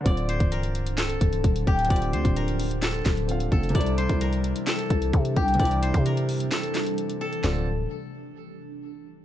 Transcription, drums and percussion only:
0.06 kick loud
0.06 closed hi-hat medium
0.17 closed hi-hat medium
0.29 closed hi-hat medium
0.40 kick medium
0.40 closed hi-hat medium
0.52 closed hi-hat medium
0.63 closed hi-hat medium
0.75 closed hi-hat medium
0.87 closed hi-hat medium
0.98 snare loud
0.98 clap loud
0.98 closed hi-hat medium
1.10 closed hi-hat medium
1.21 kick loud
1.21 closed hi-hat medium
1.33 closed hi-hat medium
1.44 kick loud
1.44 closed hi-hat medium
1.56 closed hi-hat medium
1.67 kick loud
1.79 closed hi-hat soft
1.85 closed hi-hat medium
1.90 kick loud
1.90 closed hi-hat medium
1.96 closed hi-hat medium
2.02 closed hi-hat medium
2.13 closed hi-hat medium
2.25 kick medium
2.25 closed hi-hat medium
2.36 closed hi-hat medium
2.48 closed hi-hat medium
2.60 closed hi-hat medium
2.60 open hi-hat medium
2.71 closed hi-hat medium
2.83 snare loud
2.83 clap medium
2.83 closed hi-hat medium
2.94 closed hi-hat medium
3.06 kick loud
3.06 snare medium
3.06 clap medium
3.06 closed hi-hat medium
3.17 closed hi-hat medium
3.29 closed hi-hat medium
3.40 closed hi-hat medium
3.52 kick loud
3.63 closed hi-hat soft
3.69 closed hi-hat medium
3.75 kick loud
3.75 closed hi-hat medium
3.81 closed hi-hat medium
3.86 closed hi-hat medium
3.98 closed hi-hat medium
4.09 kick medium
4.09 closed hi-hat medium
4.21 closed hi-hat medium
4.33 closed hi-hat medium
4.44 closed hi-hat medium
4.56 closed hi-hat medium
4.67 snare loud
4.67 clap medium
4.67 closed hi-hat medium
4.79 closed hi-hat medium
4.90 kick loud
4.90 closed hi-hat medium
5.02 closed hi-hat soft
5.13 kick loud
5.13 closed hi-hat medium
5.25 closed hi-hat medium
5.36 kick loud
5.48 closed hi-hat soft
5.54 closed hi-hat medium
5.60 kick loud
5.60 closed hi-hat medium
5.65 closed hi-hat medium
5.71 closed hi-hat medium
5.83 closed hi-hat medium
5.94 kick medium
5.94 closed hi-hat medium
6.06 closed hi-hat medium
6.17 closed hi-hat medium
6.29 closed hi-hat medium
6.29 open hi-hat medium
6.40 closed hi-hat medium
6.52 snare loud
6.52 clap medium
6.52 closed hi-hat medium
6.63 closed hi-hat medium
6.75 snare medium
6.75 clap medium
6.75 closed hi-hat medium
6.86 closed hi-hat medium
6.98 closed hi-hat medium
7.10 closed hi-hat medium
7.33 closed hi-hat soft
7.44 snare loud
7.44 clap medium
7.44 floor tom loud

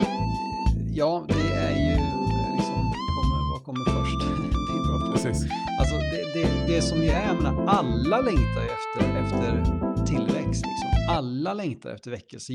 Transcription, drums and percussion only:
0.02 snare loud
0.02 closed hi-hat medium
0.34 closed hi-hat medium
0.66 kick loud
0.66 closed hi-hat medium
0.98 closed hi-hat medium
1.30 snare loud
1.30 closed hi-hat medium
1.62 closed hi-hat medium
1.94 kick medium
1.94 closed hi-hat medium
2.27 closed hi-hat medium
2.59 snare loud
2.59 closed hi-hat medium
2.91 snare soft
3.08 floor tom medium
3.23 kick loud
3.23 closed hi-hat medium
3.55 closed hi-hat medium
3.87 snare medium
3.87 closed hi-hat medium
4.19 closed hi-hat medium
4.52 kick medium
4.52 closed hi-hat medium
4.84 closed hi-hat medium
5.16 snare loud
5.16 closed hi-hat medium
5.48 closed hi-hat medium
5.80 kick loud
5.80 closed hi-hat medium
6.12 closed hi-hat medium
6.44 snare medium
6.44 closed hi-hat medium
6.76 closed hi-hat medium
7.08 kick medium
7.08 closed hi-hat medium
7.40 closed hi-hat medium
7.72 snare medium
7.72 closed hi-hat medium
8.04 closed hi-hat medium
8.36 kick loud
8.36 closed hi-hat medium
8.68 closed hi-hat medium
9.00 snare loud
9.00 closed hi-hat medium
9.32 closed hi-hat medium
9.64 kick medium
9.64 closed hi-hat medium
9.97 closed hi-hat medium
10.29 snare loud
10.29 closed hi-hat medium
10.60 closed hi-hat medium
10.92 kick loud
10.92 closed hi-hat medium

